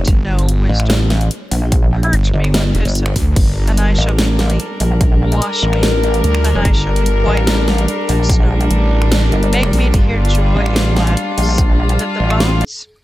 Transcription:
0.07 G1, kick, closed hi-hat
0.39 closed hi-hat
0.49 closed hi-hat
0.69 A1
0.80 finger snap
0.90 snare, closed hi-hat
1.10 snare, closed hi-hat
1.21 closed hi-hat
1.31 closed hi-hat
1.51 A#1, open hi-hat
1.72 kick, closed hi-hat
2.03 closed hi-hat
2.13 G1, closed hi-hat
2.34 G1
2.44 finger snap
2.54 snare, closed hi-hat
2.75 F1, closed hi-hat
2.85 G1, closed hi-hat
2.95 closed hi-hat
3.06 finger snap
3.16 D2, kick, open hi-hat
3.36 G1 G3 D4 A#4, kick, closed hi-hat, crash
3.67 closed hi-hat
3.77 closed hi-hat
3.98 A1
4.09 finger snap
4.19 snare, closed hi-hat
4.39 snare, closed hi-hat
4.50 closed hi-hat
4.60 closed hi-hat
4.80 A#1, open hi-hat
5.01 kick, closed hi-hat
5.32 closed hi-hat
5.42 closed hi-hat
5.62 A1
5.73 finger snap
5.83 snare, closed hi-hat
6.03 closed hi-hat
6.14 closed hi-hat
6.24 D2, closed hi-hat
6.35 finger snap
6.45 open hi-hat
6.55 F1
6.65 G1, kick, closed hi-hat
6.96 closed hi-hat
7.06 closed hi-hat
7.27 A1
7.37 finger snap
7.47 snare, closed hi-hat
7.68 snare, closed hi-hat
7.78 closed hi-hat
7.88 closed hi-hat
8.09 A#1, open hi-hat
8.29 kick, closed hi-hat
8.61 closed hi-hat
8.71 A1, closed hi-hat
9.02 finger snap
9.12 snare, closed hi-hat
9.32 G1, closed hi-hat
9.43 closed hi-hat
9.53 closed hi-hat
9.63 finger snap
9.73 A#1, open hi-hat
9.94 G1 F4, kick, closed hi-hat
10.25 closed hi-hat
10.35 closed hi-hat
10.55 A1
10.66 finger snap
10.76 snare, closed hi-hat
10.97 snare, closed hi-hat
11.07 closed hi-hat
11.17 closed hi-hat
11.38 A#1, open hi-hat
11.58 kick, closed hi-hat
11.89 closed hi-hat
11.99 closed hi-hat
12.20 A1
12.30 finger snap
12.40 snare, closed hi-hat
12.61 closed hi-hat

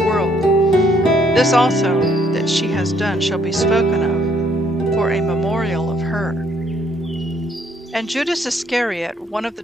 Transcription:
Already playing: E2 G3
0.00 A4
0.12 E3
0.43 G4
0.73 A2 F#4
1.03 B2 E4
1.35 C3 D4
1.68 G3
2.01 E3
2.37 D4
2.73 G2
3.13 G3
3.54 E2 E3
3.58 G3 B3 E4
4.80 G4
4.86 B4
4.92 E5

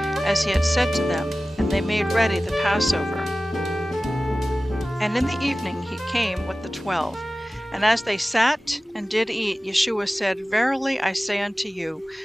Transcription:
Already playing: D#2 G4
0.03 ride
0.16 D5, ride
0.44 D5
0.54 D#2, ride
0.80 snare
0.93 D3 G3 C4 F4 A4, hi-hat pedal, ride
1.18 ride
1.31 ride
1.58 D#2 D3 G3 C4 F4 A4
1.70 F2, ride
2.00 G4
2.10 F3 A#3 E4 A4 C5, hi-hat pedal, ride
2.36 ride
2.49 E2 D5, ride
2.74 D3 G3 C4 F4 G4 C5
2.87 F2 G4, ride
3.15 G4
3.26 hi-hat pedal, ride
3.53 E3 D4 G4 A4 A#4, snare
3.65 ride
3.91 A4, snare
4.03 C2 C#3 F#3 B3 E4 G#4, ride
4.30 D3 G3 C4 F4 A4
4.42 hi-hat pedal, ride
4.69 D3 G3 C4 F4 G4 A4
4.81 C3 F4, ride
5.20 F2 C#3 F#3 B3 E4 F4 G#4, ride
5.33 snare
5.46 D3 G3 C4 F4 A4, snare
5.59 hi-hat pedal, ride
5.86 A#4
5.98 C5, hi-hat pedal, ride
6.23 D5, ride
6.36 D#2 D#3 G#3 C#4 F#4 B4, ride
6.63 D3 G3 C4 F4 A#4
6.75 hi-hat pedal, ride
7.01 snare, ride
7.14 A#4, ride
7.50 A#1 A4, ride
7.54 A#4
7.78 snare
7.90 D3 G3 C4 F4 A#4, ride
8.29 hi-hat pedal, ride
8.55 D3 G3 C4 F4 G4, muted upright bass stroke
8.67 D#2, ride
8.96 G4
9.06 D3 G3 C4 F4 A#4, hi-hat pedal, ride
9.31 ride
9.44 D5, ride
9.71 A#2 D3 G3 C4 F4 A#4
9.83 D#2 G4, ride
10.10 kick, ride
10.22 D3 G3 C4 F4 A#4, hi-hat pedal
10.49 ride
10.61 F3 A#3 D#4 A4 D5, ride

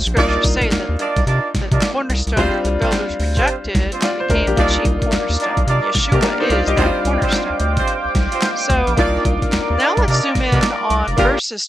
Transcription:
Already playing: G3 C4 D4 F4
0.06 A#1, closed hi-hat
0.16 C2 A#3 D4 D#4 F4 A#4 D5, kick, closed hi-hat
0.44 C2, kick, closed hi-hat
0.61 kick, closed hi-hat
0.71 D#2, snare, clap, closed hi-hat
0.89 D#2
0.99 D4 D#4 F4 A#4 D5, closed hi-hat
1.16 C2, kick, closed hi-hat
1.27 C3 D4 D#4 F4 A#4 D5, closed hi-hat
1.55 C3, kick, snare, closed hi-hat
1.71 C3 D4 D#4 F4 A#4 D5, kick, closed hi-hat
1.81 snare, clap, closed hi-hat
2.10 C2, closed hi-hat
2.27 C2, closed hi-hat
2.36 D2 G3 C4 D4 F4 G4 C5, kick, closed hi-hat
2.65 C2, closed hi-hat
2.82 C4 F4 G4 C5, kick, closed hi-hat
2.92 snare, clap, closed hi-hat
3.10 D2
3.20 D2, open hi-hat
3.37 C4 F4 G4 C5, kick, closed hi-hat
3.48 closed hi-hat
3.64 C2
3.75 C2, kick, snare, closed hi-hat
3.92 C4 F4 G4 C5, closed hi-hat
4.02 F4 D5, snare, clap, closed hi-hat
4.20 C5
4.30 D2 D4 A#4, kick, closed hi-hat
4.47 A#1 A#3 G4, closed hi-hat
4.56 C2 A#3 D4 D#4 F4 A#4 D5 F5 D6, kick, closed hi-hat
4.85 C2, kick, closed hi-hat
5.02 kick, closed hi-hat
5.12 D#2, snare, clap, closed hi-hat
5.29 D#2
5.40 D4 D#4 F4 A#4 D5, closed hi-hat
5.57 C2, kick, closed hi-hat
5.67 C3 D4 D#4 F4 A#4 D5, closed hi-hat
5.95 C3, kick, snare, closed hi-hat
6.12 C3 A#3 D4 D#4 F4 G4 A#4 D5, kick, closed hi-hat
6.22 D4 A#4, snare, clap, closed hi-hat
6.40 D#4 C5
6.50 C2 F4 D5, closed hi-hat
6.67 C2 G4 D#5, closed hi-hat
6.76 D2 G3 C4 D4 D#4 F4 G4 C5 G5, kick, closed hi-hat
6.85 F4
7.05 C2, closed hi-hat
7.22 C4 F4 G4 C5, kick, closed hi-hat
7.32 snare, clap, closed hi-hat
7.50 D2
7.60 D2, closed hi-hat
7.77 C4 F4 G4 C5, kick, closed hi-hat
7.88 closed hi-hat
8.05 C2
8.15 C2, kick, snare, closed hi-hat
8.32 C4 F4 G4 C5, closed hi-hat
8.42 snare, clap, closed hi-hat
8.70 D2, kick, closed hi-hat
8.87 A#1, closed hi-hat
8.97 C2 A#3 D4 D#4 F4 A#4 D5, kick, closed hi-hat
9.25 C2, kick, closed hi-hat
9.42 kick, closed hi-hat
9.52 D#2, snare, clap, closed hi-hat
9.70 D#2
9.80 D4 D#4 F4 A#4 D5, closed hi-hat
9.97 C2, kick, closed hi-hat
10.07 C3 D4 D#4 F4 A#4 D5, closed hi-hat
10.35 C3, kick, snare, closed hi-hat
10.52 C3 D4 D#4 F4 A#4 D5, kick, closed hi-hat
10.62 snare, clap, closed hi-hat
10.90 C2, closed hi-hat
11.07 F1, closed hi-hat
11.17 G1 A#3 D4 F4 G4 A#4 F5 G5, kick, closed hi-hat

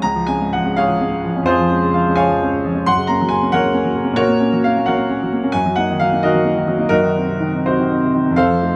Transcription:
0.02 C#2 A#5
0.15 F3
0.27 G#3 C#4 G#5
0.41 G#2
0.53 F3 F#5
0.64 G#3 C#4
0.76 G#2 G#4 C#5 F5
0.88 F3
1.01 G#3 C#4
1.11 G#2
1.24 F3
1.35 G#3 C#4
1.43 F2 G#4 C5
1.47 F4
1.60 F3
1.71 G#3 C#4
1.83 C#3
1.94 F3 F5
2.07 G#3 C#4
2.16 C#3 C#5 F5 G#5
2.29 F3
2.42 G#3 C#4
2.54 C#3
2.65 F3
2.75 G#3 C#4
2.86 F#2 F#5 C6
2.97 C#3
3.07 A#3 C#4 A#5
3.21 F#3
3.29 C#3 G#5
3.42 A#3 C#4
3.52 F#3 A#4 C#5 F#5
3.64 C#3
3.74 A#3 C#4
3.84 F#3
3.95 C#3
4.04 A#3 C#4
4.13 A#2 F#4 A#4 C#5
4.28 A#3
4.40 A#3 C#4
4.53 F#3
4.64 A#3 F5
4.77 A#3 C#4
4.86 F#3 A#4 C#5 F#5
4.97 A#3
5.09 A#3 C#4
5.23 F#3
5.33 A#3
5.43 A#3 C#4
5.52 F#2 G#5
5.66 F#3
5.76 A#3 D#4 F#5
5.91 D#3
6.00 F#3 F5
6.12 A#3 D#4
6.23 D#3 F#4 A#4 D#5
6.34 F#3
6.45 A#3 D#4
6.55 D#3
6.68 F#3
6.78 A#3 D#4
6.89 F#2 D#4 F#4 A#4
7.03 D#3
7.16 C4 D#4
7.28 C3
7.40 D#3
7.55 C4 D#4
7.66 C3 D#4 F#4 C5
7.79 D#3
7.90 C4 D#4
8.03 C3
8.15 D#3
8.26 C4 D#4
8.31 F2
8.36 A4 C5 F5
8.50 F3
8.62 A3 D#4

